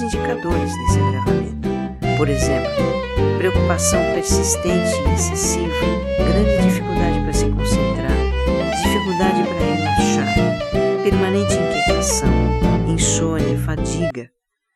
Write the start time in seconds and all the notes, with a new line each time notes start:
Already playing: F2
0.00 G#5
0.12 E2 E3 B3 D4 G#4 B4
0.36 A5
0.49 F2 E3 B3 D4 G#4 B4 G#5
0.74 B5
0.88 G2 D3 F3 B3 D4 G4
1.26 D2 D3 F3 B3 D4 G4
1.64 C2 C3 G3 B3 E4 G4
2.02 B1 C3 G3 B3 E4 G4 F5
2.28 D#5
2.40 D2 C3 G3 B3 E4 G4 E5
2.64 D5
2.78 C2 C3 G3 B3 E4 G4 C5
3.03 B4
3.16 G2 D3 F3 A#3 D4 G4 A#4
3.42 B4
3.54 F2 D3 F3 A#3 D4 G4 C5
3.79 D5
3.92 C2 C3 G3 A#3 E4 G4 E5
4.15 G4, muted upright bass stroke
4.29 E2 C3 G3 A#3 E4 G4 A#4
4.54 D5
4.67 F2 F3 A3 C4 E4 A4 E5
4.92 C5
5.05 E2 F3 A3 C4 E4 A4
5.20 F4
5.32 G4
5.42 D2 F3 A3 C4 E4 A4
5.67 B4
5.80 C2 F3 A3 C4 E4 A4 C5
6.05 C#5
6.18 B1 B2 F#3 A3 D4 F#4 B4 D5
6.45 C#5
6.56 A1 B2 F#3 A3 D4 F#4 B4
6.82 G#4
6.95 E1 E3 B3 D4 G#4 B4
7.33 G#1 E3 B3 D4 G#4 B4
7.59 B4
7.70 A1 E3 G3 C4 E4 A4 C5
7.97 E4
8.08 C2 E3 G3 C4 E4 G4 A4
8.34 B4
8.46 D2 E3 G3 C4 E4 A4 C5
8.61 E5
8.72 G5
8.84 E2 E3 G3 C4 E4 A4 B5
9.09 A5
9.21 F2 D3 F3 G#3 A#3 D4 F4 G#4 A#4 G#5
9.46 C5
9.59 G2 D3 F3 G#3 A#3 D4 F4 G#4 A#4 F5
9.86 G#5
9.97 G#2 D3 F3 G#3 A#3 D4 F4 G#4 A#4 G5
10.23 F5
10.35 A#2 D3 F3 G#3 A#3 D4 F4 G#4 A#4 E5
10.58 D5, muted upright bass stroke
10.72 C3 G3 B3 E4 G4 E5
10.98 G4
11.11 G2 C3 G3 B3 E4 G4 B4
11.36 D5
11.48 E2 C3 G3 B3 E4 G4
11.52 E5
11.72 F5, muted upright bass stroke
11.86 C2 C3 G3 B3 E4 G4 D5
12.11 A4
12.24 B1 B2 F3 A3 D4 A4 B4
12.62 A1 B2 F3 A3 D4 A4 B4
13.00 G#1 E3 B3 D4 G#4 B4
13.39 B1 E3 B3 D4 G#4 B4
13.77 A1 E3 G3 C4 E4 A4
14.01 E5